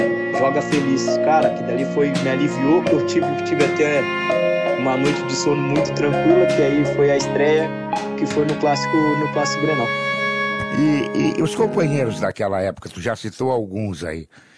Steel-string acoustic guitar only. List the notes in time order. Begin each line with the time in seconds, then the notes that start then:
Already playing: F3 C#4 F4
0.00 A#2
0.35 A#3
0.71 F4
1.42 F3
1.78 A#3
2.13 C3
2.50 A#2
2.86 G#2
3.24 G#3
3.61 F4
4.32 F3
4.69 G#3
5.04 A#2
5.40 C3
5.76 C#3 G#3 D#4 G#4
6.13 D#4
6.49 G#4
6.84 G#4
7.19 G#3
7.57 D#4
7.93 G#3
8.30 D#4
8.66 C#3
9.05 D#4
9.40 G#4
9.77 D#4
10.12 G#3
10.50 D#4
10.86 G#4
11.23 G#4
11.58 B2 D#3 G#3 D#4 G#4
11.94 G#3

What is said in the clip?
joga feliz. Cara, que dali foi, me aliviou, que eu tive, tive até uma noite de sono muito tranquila, que aí foi a estreia, que foi no clássico, no clássico Grenal. E, e os companheiros daquela época, tu já citou alguns aí.